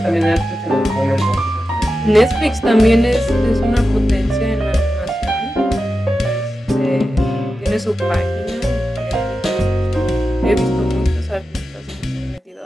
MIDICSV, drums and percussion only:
0, 0, Header, 1, 2, 480
1, 0, Start_track
1, 0, Tempo, 485830
1, 1327, Time_signature, 4, 2, 24, 8
1, 12229, End_track
2, 0, Start_track
2, 0, Title_t, "Drums"
2, 208, Note_on_c, 9, 51, 40
2, 307, Note_off_c, 9, 51, 0
2, 357, Note_on_c, 9, 51, 58
2, 360, Note_on_c, 9, 36, 22
2, 456, Note_off_c, 9, 51, 0
2, 459, Note_off_c, 9, 36, 0
2, 839, Note_on_c, 9, 44, 52
2, 839, Note_on_c, 9, 51, 66
2, 841, Note_on_c, 9, 36, 21
2, 938, Note_off_c, 9, 44, 0
2, 938, Note_off_c, 9, 51, 0
2, 939, Note_off_c, 9, 36, 0
2, 1166, Note_on_c, 9, 51, 46
2, 1168, Note_on_c, 9, 38, 47
2, 1265, Note_off_c, 9, 51, 0
2, 1267, Note_off_c, 9, 38, 0
2, 1317, Note_on_c, 9, 51, 57
2, 1321, Note_on_c, 9, 36, 23
2, 1416, Note_off_c, 9, 51, 0
2, 1420, Note_off_c, 9, 36, 0
2, 1797, Note_on_c, 9, 44, 64
2, 1797, Note_on_c, 9, 51, 73
2, 1802, Note_on_c, 9, 36, 21
2, 1896, Note_off_c, 9, 44, 0
2, 1896, Note_off_c, 9, 51, 0
2, 1900, Note_off_c, 9, 36, 0
2, 2124, Note_on_c, 9, 51, 44
2, 2223, Note_off_c, 9, 51, 0
2, 2277, Note_on_c, 9, 51, 65
2, 2281, Note_on_c, 9, 36, 20
2, 2376, Note_off_c, 9, 51, 0
2, 2380, Note_off_c, 9, 36, 0
2, 2763, Note_on_c, 9, 36, 22
2, 2763, Note_on_c, 9, 44, 59
2, 2763, Note_on_c, 9, 51, 69
2, 2862, Note_off_c, 9, 36, 0
2, 2862, Note_off_c, 9, 44, 0
2, 2862, Note_off_c, 9, 51, 0
2, 3086, Note_on_c, 9, 51, 46
2, 3088, Note_on_c, 9, 38, 46
2, 3185, Note_off_c, 9, 51, 0
2, 3187, Note_off_c, 9, 38, 0
2, 3242, Note_on_c, 9, 36, 23
2, 3243, Note_on_c, 9, 51, 51
2, 3341, Note_off_c, 9, 36, 0
2, 3341, Note_off_c, 9, 51, 0
2, 3719, Note_on_c, 9, 44, 54
2, 3719, Note_on_c, 9, 51, 64
2, 3721, Note_on_c, 9, 36, 22
2, 3818, Note_off_c, 9, 44, 0
2, 3818, Note_off_c, 9, 51, 0
2, 3820, Note_off_c, 9, 36, 0
2, 4044, Note_on_c, 9, 51, 65
2, 4047, Note_on_c, 9, 36, 56
2, 4143, Note_off_c, 9, 51, 0
2, 4145, Note_off_c, 9, 36, 0
2, 4200, Note_on_c, 9, 36, 21
2, 4299, Note_off_c, 9, 36, 0
2, 4682, Note_on_c, 9, 36, 25
2, 4683, Note_on_c, 9, 44, 56
2, 4683, Note_on_c, 9, 51, 66
2, 4780, Note_off_c, 9, 36, 0
2, 4782, Note_off_c, 9, 44, 0
2, 4782, Note_off_c, 9, 51, 0
2, 5011, Note_on_c, 9, 51, 46
2, 5109, Note_off_c, 9, 51, 0
2, 5163, Note_on_c, 9, 36, 17
2, 5167, Note_on_c, 9, 51, 58
2, 5261, Note_off_c, 9, 36, 0
2, 5266, Note_off_c, 9, 51, 0
2, 5643, Note_on_c, 9, 36, 18
2, 5647, Note_on_c, 9, 44, 53
2, 5647, Note_on_c, 9, 51, 63
2, 5741, Note_off_c, 9, 36, 0
2, 5745, Note_off_c, 9, 44, 0
2, 5745, Note_off_c, 9, 51, 0
2, 6123, Note_on_c, 9, 36, 19
2, 6124, Note_on_c, 9, 51, 69
2, 6222, Note_off_c, 9, 36, 0
2, 6223, Note_off_c, 9, 51, 0
2, 6605, Note_on_c, 9, 44, 63
2, 6607, Note_on_c, 9, 47, 49
2, 6704, Note_off_c, 9, 44, 0
2, 6706, Note_off_c, 9, 47, 0
2, 6765, Note_on_c, 9, 47, 51
2, 6864, Note_off_c, 9, 47, 0
2, 6919, Note_on_c, 9, 47, 83
2, 7018, Note_off_c, 9, 47, 0
2, 7083, Note_on_c, 9, 49, 60
2, 7086, Note_on_c, 9, 36, 67
2, 7182, Note_off_c, 9, 49, 0
2, 7185, Note_off_c, 9, 36, 0
2, 7563, Note_on_c, 9, 44, 46
2, 7563, Note_on_c, 9, 51, 55
2, 7567, Note_on_c, 9, 36, 18
2, 7662, Note_off_c, 9, 44, 0
2, 7662, Note_off_c, 9, 51, 0
2, 7666, Note_off_c, 9, 36, 0
2, 7888, Note_on_c, 9, 51, 41
2, 7987, Note_off_c, 9, 51, 0
2, 8041, Note_on_c, 9, 51, 53
2, 8045, Note_on_c, 9, 36, 17
2, 8140, Note_off_c, 9, 51, 0
2, 8143, Note_off_c, 9, 36, 0
2, 8364, Note_on_c, 9, 38, 32
2, 8463, Note_off_c, 9, 38, 0
2, 8517, Note_on_c, 9, 44, 56
2, 8517, Note_on_c, 9, 51, 57
2, 8524, Note_on_c, 9, 36, 20
2, 8616, Note_off_c, 9, 44, 0
2, 8616, Note_off_c, 9, 51, 0
2, 8623, Note_off_c, 9, 36, 0
2, 8846, Note_on_c, 9, 51, 37
2, 8945, Note_off_c, 9, 51, 0
2, 8999, Note_on_c, 9, 51, 58
2, 9004, Note_on_c, 9, 36, 19
2, 9097, Note_off_c, 9, 51, 0
2, 9103, Note_off_c, 9, 36, 0
2, 9323, Note_on_c, 9, 51, 60
2, 9325, Note_on_c, 9, 38, 72
2, 9422, Note_off_c, 9, 51, 0
2, 9424, Note_off_c, 9, 38, 0
2, 9479, Note_on_c, 9, 44, 49
2, 9578, Note_off_c, 9, 44, 0
2, 9806, Note_on_c, 9, 51, 40
2, 9905, Note_off_c, 9, 51, 0
2, 9963, Note_on_c, 9, 51, 57
2, 9964, Note_on_c, 9, 36, 18
2, 10062, Note_off_c, 9, 51, 0
2, 10063, Note_off_c, 9, 36, 0
2, 10444, Note_on_c, 9, 44, 49
2, 10444, Note_on_c, 9, 51, 63
2, 10445, Note_on_c, 9, 36, 18
2, 10543, Note_off_c, 9, 44, 0
2, 10543, Note_off_c, 9, 51, 0
2, 10544, Note_off_c, 9, 36, 0
2, 10773, Note_on_c, 9, 51, 43
2, 10872, Note_off_c, 9, 51, 0
2, 10921, Note_on_c, 9, 51, 51
2, 10925, Note_on_c, 9, 36, 19
2, 11020, Note_off_c, 9, 51, 0
2, 11024, Note_off_c, 9, 36, 0
2, 11407, Note_on_c, 9, 36, 20
2, 11410, Note_on_c, 9, 44, 57
2, 11410, Note_on_c, 9, 51, 61
2, 11506, Note_off_c, 9, 36, 0
2, 11509, Note_off_c, 9, 44, 0
2, 11509, Note_off_c, 9, 51, 0
2, 11735, Note_on_c, 9, 38, 30
2, 11833, Note_off_c, 9, 38, 0
2, 11887, Note_on_c, 9, 36, 18
2, 11887, Note_on_c, 9, 51, 59
2, 11985, Note_off_c, 9, 36, 0
2, 11986, Note_off_c, 9, 51, 0
2, 12229, End_track
0, 0, End_of_file